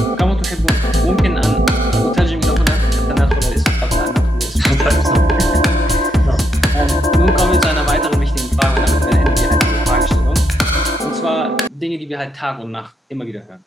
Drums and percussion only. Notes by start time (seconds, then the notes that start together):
0.19 kick
0.44 open hi-hat
0.68 finger snap, kick
0.94 open hi-hat
1.19 kick
1.43 open hi-hat
1.68 finger snap, kick
1.93 open hi-hat
2.18 kick
2.42 kick, open hi-hat
2.56 finger snap
2.67 finger snap, kick
2.92 open hi-hat
3.17 kick, shaker
3.31 cross-stick
3.42 open hi-hat, shaker
3.57 shaker
3.66 finger snap, kick, shaker
3.91 open hi-hat, shaker
4.06 shaker
4.16 kick, shaker
4.41 open hi-hat, shaker
4.56 shaker
4.65 finger snap, kick, shaker
4.80 cross-stick
4.90 open hi-hat, shaker
5.05 shaker
5.15 kick, shaker
5.30 cross-stick
5.40 open hi-hat, shaker
5.55 shaker
5.64 finger snap, kick, shaker
5.89 open hi-hat, shaker
6.05 shaker
6.14 kick, shaker
6.39 kick, open hi-hat, shaker
6.53 finger snap, shaker
6.63 finger snap, kick, shaker
6.89 open hi-hat, shaker
7.04 shaker
7.13 kick, shaker
7.28 cross-stick
7.38 open hi-hat, shaker
7.53 shaker
7.63 finger snap, kick, shaker
7.88 open hi-hat, shaker
8.03 shaker
8.13 kick, shaker
8.37 open hi-hat, shaker
8.52 shaker
8.62 finger snap, kick, shaker
8.77 cross-stick
8.87 open hi-hat, shaker
9.02 shaker
9.12 kick, shaker
9.26 cross-stick
9.37 open hi-hat, shaker
9.52 shaker
9.61 finger snap, kick, shaker
9.86 open hi-hat, shaker
10.01 shaker
10.11 kick, shaker
10.36 kick, open hi-hat, shaker
10.50 finger snap, shaker
10.60 finger snap, kick, shaker
10.85 open hi-hat, shaker
11.00 shaker
11.59 finger snap